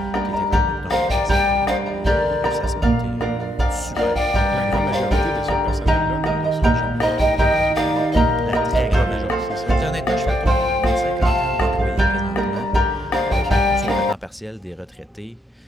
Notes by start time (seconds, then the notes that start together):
Already playing: G3 G4 A#4 D5 G5 A#5
0.14 D4 G4 A#4 D5 G5 A#5, bombo rim
0.33 A#4 D5 A#5
0.52 D3 G4 A#4 D5 G5 A#5, bombo low
0.90 D4 G4 A#4 C5 D5 F5 G5 A#5, bombo rim
1.09 A#4 D5 G5 A#5, bombo low
1.29 G3 G4 A#4 D5 G5 A#5, bombo low
1.67 D4 G4 A#4 C5 D5 F5 G5 A#5, bombo rim
1.86 A#4 D5 A#5
2.05 D3 G4 A#4 D5 G5 A#5, bombo low
2.44 D4 G4 A#4 D5 G5 A#5, bombo rim
2.63 A#4 D5 A#5, bombo low
2.82 A#2 A#4 D5 F5, bombo low
3.21 D4 F4 A#4 D5 F5, bombo rim
3.40 D5 F5
3.59 F2 A#4 D5 F5, bombo low
3.96 D4 F4 A#4 D5 F5, bombo rim
4.15 D5 F5 G5, bombo low
4.34 G2 G4 A#4 D5 G5 A#5, bombo low
4.73 D4 G4 A#4 D5 G5 A#5, bombo rim, bombo low
4.92 A#4 C5 D5 F5 A#5
5.11 D3 G4 A#4 D5 G5 A#5, bombo low
5.48 D4 G4 A#4 D5 G5 A#5, bombo rim, bombo low
5.67 A#4 D5 A#5, bombo low
5.86 D#3 G4 A#4 D#5 G5 A#5, bombo low
6.24 D#4 G4 A#4 D#5 G5 A#5, bombo rim
6.44 A#4 D#5 A#5
6.62 A#2 G4 A#4 D#5 G5 A#5, bombo low
7.00 D#4 G4 A#4 C5 D#5 G5 A#5, bombo rim
7.18 A#4 D#5 G5 A#5, bombo low
7.37 D#3 G4 A#4 D#5 G5 A#5, bombo low
7.75 D#4 G4 A#4 D5 D#5 F5 G5 A#5, bombo rim
7.96 A#4 D#5 A#5
8.13 A#2 G4 A#4 D#5 G5, bombo low
8.17 D#5 A#5
8.53 D#4 G4 A#4 D#5 G5 A#5, bombo rim
8.73 A#4 D#5 A#5, bombo low
8.91 F3 A4 C5 F5, bombo low
9.29 C4 F4 A4 C5 F5, bombo rim
9.50 C5 F5
9.68 C3 A4 C5 F5, bombo low
10.07 C4 F4 A4 C5 F5, bombo rim
10.26 C5 D5 F5 G5, bombo low
10.45 F3 A4 C5 F5 G5, bombo low
10.83 C4 F4 A4 C5 F5, bombo rim, bombo low
10.87 C5
11.02 C5 F5
11.21 C3 A4 C5 F5 A5, bombo low
11.60 C4 F4 A4 C5 F5, bombo rim, bombo low
11.78 C5 F5, bombo low
11.97 G3 G4 A#4 D5 G5 A#5, bombo low
12.36 D4 G4 A#4 D5 G5 A#5, bombo rim
12.56 A#4 D5 A#5
12.73 D3 G4 A#4 D5 G5 A#5, bombo low
13.12 D4 G4 A#4 C5 D5 F5 G5 A#5, bombo rim
13.31 A#4 D5 G5 A#5, bombo low
13.44 F5 A#5
13.51 G3 G4 A#4 D5 G5 A#5, bombo low
13.82 D5 G5
13.88 D4 G4 A#4 C5 D5 F5 G5 A#5, bombo rim
14.09 A#4 D5 A#5